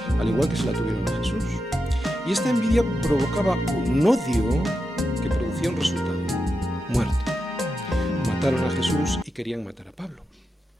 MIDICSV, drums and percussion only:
0, 0, Header, 1, 2, 480
1, 0, Start_track
1, 0, Tempo, 652174
1, 70, Time_signature, 4, 2, 24, 8
1, 6789, End_track
2, 0, Start_track
2, 0, Title_t, "Drums"
2, 68, Note_on_c, 9, 36, 117
2, 73, Note_on_c, 9, 82, 31
2, 142, Note_off_c, 9, 36, 0
2, 146, Note_off_c, 9, 82, 0
2, 199, Note_on_c, 9, 45, 66
2, 273, Note_off_c, 9, 45, 0
2, 309, Note_on_c, 9, 64, 87
2, 311, Note_on_c, 9, 42, 77
2, 313, Note_on_c, 9, 82, 69
2, 383, Note_off_c, 9, 64, 0
2, 385, Note_off_c, 9, 42, 0
2, 387, Note_off_c, 9, 82, 0
2, 440, Note_on_c, 9, 38, 70
2, 442, Note_on_c, 9, 82, 43
2, 514, Note_off_c, 9, 38, 0
2, 515, Note_off_c, 9, 82, 0
2, 552, Note_on_c, 9, 82, 32
2, 625, Note_off_c, 9, 82, 0
2, 790, Note_on_c, 9, 42, 81
2, 790, Note_on_c, 9, 64, 72
2, 791, Note_on_c, 9, 82, 79
2, 863, Note_off_c, 9, 42, 0
2, 863, Note_off_c, 9, 64, 0
2, 865, Note_off_c, 9, 82, 0
2, 917, Note_on_c, 9, 36, 55
2, 920, Note_on_c, 9, 63, 64
2, 920, Note_on_c, 9, 82, 40
2, 991, Note_off_c, 9, 36, 0
2, 994, Note_off_c, 9, 63, 0
2, 994, Note_off_c, 9, 82, 0
2, 1032, Note_on_c, 9, 82, 30
2, 1105, Note_off_c, 9, 82, 0
2, 1270, Note_on_c, 9, 42, 81
2, 1270, Note_on_c, 9, 64, 70
2, 1272, Note_on_c, 9, 82, 74
2, 1343, Note_off_c, 9, 42, 0
2, 1343, Note_off_c, 9, 64, 0
2, 1345, Note_off_c, 9, 82, 0
2, 1397, Note_on_c, 9, 36, 99
2, 1401, Note_on_c, 9, 82, 44
2, 1471, Note_off_c, 9, 36, 0
2, 1475, Note_off_c, 9, 82, 0
2, 1512, Note_on_c, 9, 38, 79
2, 1514, Note_on_c, 9, 82, 35
2, 1586, Note_off_c, 9, 38, 0
2, 1588, Note_off_c, 9, 82, 0
2, 1750, Note_on_c, 9, 42, 74
2, 1750, Note_on_c, 9, 45, 71
2, 1752, Note_on_c, 9, 82, 72
2, 1823, Note_off_c, 9, 42, 0
2, 1823, Note_off_c, 9, 45, 0
2, 1825, Note_off_c, 9, 82, 0
2, 1882, Note_on_c, 9, 82, 40
2, 1955, Note_off_c, 9, 82, 0
2, 1989, Note_on_c, 9, 36, 114
2, 1992, Note_on_c, 9, 82, 31
2, 2062, Note_off_c, 9, 36, 0
2, 2066, Note_off_c, 9, 82, 0
2, 2118, Note_on_c, 9, 45, 65
2, 2191, Note_off_c, 9, 45, 0
2, 2230, Note_on_c, 9, 64, 80
2, 2231, Note_on_c, 9, 42, 76
2, 2233, Note_on_c, 9, 82, 71
2, 2304, Note_off_c, 9, 64, 0
2, 2305, Note_off_c, 9, 42, 0
2, 2307, Note_off_c, 9, 82, 0
2, 2357, Note_on_c, 9, 38, 65
2, 2359, Note_on_c, 9, 82, 39
2, 2431, Note_off_c, 9, 38, 0
2, 2433, Note_off_c, 9, 82, 0
2, 2470, Note_on_c, 9, 63, 55
2, 2470, Note_on_c, 9, 82, 30
2, 2543, Note_off_c, 9, 82, 0
2, 2544, Note_off_c, 9, 63, 0
2, 2707, Note_on_c, 9, 42, 77
2, 2708, Note_on_c, 9, 82, 76
2, 2710, Note_on_c, 9, 64, 74
2, 2780, Note_off_c, 9, 42, 0
2, 2782, Note_off_c, 9, 82, 0
2, 2784, Note_off_c, 9, 64, 0
2, 2837, Note_on_c, 9, 36, 59
2, 2838, Note_on_c, 9, 82, 39
2, 2843, Note_on_c, 9, 63, 68
2, 2910, Note_off_c, 9, 36, 0
2, 2911, Note_off_c, 9, 82, 0
2, 2916, Note_off_c, 9, 63, 0
2, 2949, Note_on_c, 9, 82, 29
2, 3023, Note_off_c, 9, 82, 0
2, 3188, Note_on_c, 9, 36, 98
2, 3188, Note_on_c, 9, 42, 80
2, 3190, Note_on_c, 9, 82, 74
2, 3192, Note_on_c, 9, 64, 71
2, 3262, Note_off_c, 9, 36, 0
2, 3262, Note_off_c, 9, 42, 0
2, 3264, Note_off_c, 9, 82, 0
2, 3266, Note_off_c, 9, 64, 0
2, 3317, Note_on_c, 9, 36, 101
2, 3317, Note_on_c, 9, 45, 69
2, 3319, Note_on_c, 9, 82, 43
2, 3391, Note_off_c, 9, 36, 0
2, 3391, Note_off_c, 9, 45, 0
2, 3393, Note_off_c, 9, 82, 0
2, 3429, Note_on_c, 9, 38, 75
2, 3431, Note_on_c, 9, 82, 32
2, 3502, Note_off_c, 9, 38, 0
2, 3504, Note_off_c, 9, 82, 0
2, 3669, Note_on_c, 9, 42, 79
2, 3671, Note_on_c, 9, 82, 74
2, 3672, Note_on_c, 9, 63, 72
2, 3742, Note_off_c, 9, 42, 0
2, 3744, Note_off_c, 9, 82, 0
2, 3746, Note_off_c, 9, 63, 0
2, 3800, Note_on_c, 9, 82, 39
2, 3874, Note_off_c, 9, 82, 0
2, 3908, Note_on_c, 9, 36, 121
2, 3913, Note_on_c, 9, 82, 29
2, 3982, Note_off_c, 9, 36, 0
2, 3987, Note_off_c, 9, 82, 0
2, 4040, Note_on_c, 9, 45, 72
2, 4113, Note_off_c, 9, 45, 0
2, 4149, Note_on_c, 9, 64, 74
2, 4150, Note_on_c, 9, 42, 77
2, 4152, Note_on_c, 9, 82, 71
2, 4223, Note_off_c, 9, 64, 0
2, 4224, Note_off_c, 9, 42, 0
2, 4226, Note_off_c, 9, 82, 0
2, 4278, Note_on_c, 9, 38, 66
2, 4280, Note_on_c, 9, 82, 40
2, 4352, Note_off_c, 9, 38, 0
2, 4354, Note_off_c, 9, 82, 0
2, 4392, Note_on_c, 9, 82, 31
2, 4465, Note_off_c, 9, 82, 0
2, 4630, Note_on_c, 9, 42, 77
2, 4630, Note_on_c, 9, 64, 67
2, 4632, Note_on_c, 9, 82, 78
2, 4703, Note_off_c, 9, 64, 0
2, 4704, Note_off_c, 9, 42, 0
2, 4705, Note_off_c, 9, 82, 0
2, 4757, Note_on_c, 9, 36, 53
2, 4758, Note_on_c, 9, 63, 67
2, 4761, Note_on_c, 9, 82, 38
2, 4831, Note_off_c, 9, 36, 0
2, 4832, Note_off_c, 9, 63, 0
2, 4835, Note_off_c, 9, 82, 0
2, 4873, Note_on_c, 9, 82, 30
2, 4947, Note_off_c, 9, 82, 0
2, 5111, Note_on_c, 9, 42, 76
2, 5113, Note_on_c, 9, 64, 66
2, 5113, Note_on_c, 9, 82, 70
2, 5184, Note_off_c, 9, 42, 0
2, 5186, Note_off_c, 9, 64, 0
2, 5186, Note_off_c, 9, 82, 0
2, 5237, Note_on_c, 9, 36, 97
2, 5242, Note_on_c, 9, 82, 41
2, 5311, Note_off_c, 9, 36, 0
2, 5316, Note_off_c, 9, 82, 0
2, 5352, Note_on_c, 9, 38, 73
2, 5354, Note_on_c, 9, 82, 33
2, 5426, Note_off_c, 9, 38, 0
2, 5428, Note_off_c, 9, 82, 0
2, 5590, Note_on_c, 9, 42, 76
2, 5590, Note_on_c, 9, 45, 70
2, 5592, Note_on_c, 9, 82, 73
2, 5664, Note_off_c, 9, 42, 0
2, 5664, Note_off_c, 9, 45, 0
2, 5666, Note_off_c, 9, 82, 0
2, 5722, Note_on_c, 9, 82, 39
2, 5796, Note_off_c, 9, 82, 0
2, 5829, Note_on_c, 9, 36, 114
2, 5833, Note_on_c, 9, 82, 30
2, 5902, Note_off_c, 9, 36, 0
2, 5906, Note_off_c, 9, 82, 0
2, 5959, Note_on_c, 9, 45, 76
2, 6032, Note_off_c, 9, 45, 0
2, 6070, Note_on_c, 9, 42, 76
2, 6072, Note_on_c, 9, 82, 68
2, 6073, Note_on_c, 9, 64, 77
2, 6144, Note_off_c, 9, 42, 0
2, 6146, Note_off_c, 9, 82, 0
2, 6147, Note_off_c, 9, 64, 0
2, 6199, Note_on_c, 9, 38, 62
2, 6201, Note_on_c, 9, 82, 39
2, 6273, Note_off_c, 9, 38, 0
2, 6275, Note_off_c, 9, 82, 0
2, 6309, Note_on_c, 9, 63, 56
2, 6311, Note_on_c, 9, 82, 30
2, 6383, Note_off_c, 9, 63, 0
2, 6384, Note_off_c, 9, 82, 0
2, 6546, Note_on_c, 9, 64, 72
2, 6550, Note_on_c, 9, 42, 82
2, 6552, Note_on_c, 9, 82, 70
2, 6620, Note_off_c, 9, 64, 0
2, 6624, Note_off_c, 9, 42, 0
2, 6625, Note_off_c, 9, 82, 0
2, 6677, Note_on_c, 9, 36, 50
2, 6682, Note_on_c, 9, 82, 38
2, 6685, Note_on_c, 9, 63, 57
2, 6751, Note_off_c, 9, 36, 0
2, 6756, Note_off_c, 9, 82, 0
2, 6759, Note_off_c, 9, 63, 0
2, 6789, End_track
0, 0, End_of_file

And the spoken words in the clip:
al igual que se la tuvieron a Jesús. Y esta envidia provocaba un odio que producía un resultado, muerte. Mataron a Jesús y querían matar a Pablo.